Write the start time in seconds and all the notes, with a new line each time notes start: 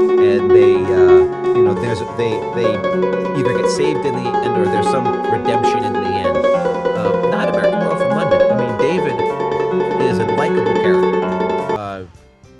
Already playing: F#2 A3
0.09 F#4
0.17 F#4
0.29 A3
0.39 F#4
0.49 F#4
0.62 F#4
0.75 C#3
0.84 F#4
0.97 F#4
1.08 F#4
1.20 C#3
1.32 F#4
1.44 F#4
1.55 F#4
1.66 F#2
1.76 A4
1.86 A4
1.97 A4
2.08 C#3
2.19 A4
2.32 A4
2.42 A4
2.53 F#3
2.64 C#5
2.74 C#5
2.84 C#5
2.92 F#3
3.02 B4
3.13 B4
3.25 B4
3.35 F#3
3.45 B4
3.55 B4
3.63 B4
3.75 F#3
3.84 A4
3.95 A4
4.04 A4
4.14 F#2
4.25 G#4
4.34 G#4
4.45 G#4
4.54 F#3
4.66 G#4
4.76 G#4
4.86 G#4
4.95 B3
5.05 G#4
5.13 G#4
5.24 G#4
5.34 B3
5.45 G#4
5.54 G#4
5.64 G#4
5.73 B3
5.83 G#4
5.94 G#4
6.05 G#4
6.15 B3
6.24 C#5
6.35 C#5
6.44 C#5
6.54 F2
6.65 B4
6.74 B4
6.85 B4
6.95 F3
7.05 B4
7.14 B4
7.23 B4
7.32 G#3
7.44 D5
7.54 D5
7.64 D5
7.72 G#3
7.80 C#5
7.90 C#5
8.00 C#5
8.10 G#3
8.21 C#5
8.31 C#5
8.40 C#5
8.49 G#3
8.59 B4
8.69 B4
8.79 B4
8.89 F#2
8.98 A4
9.09 A4
9.19 A4
9.30 C#3
9.40 A4
9.51 A4
9.60 A4
9.71 F#3
9.80 A4
9.91 A4
10.00 A4
10.10 F#3
10.20 A4
10.28 A4
10.38 A4
10.48 F#3
10.57 A4
10.66 A4
10.75 A4
10.84 F#3
10.94 A4
11.03 A4
11.13 A4
11.22 F#2
11.32 A4
11.40 A4
11.49 A4
11.58 C#3
11.69 A4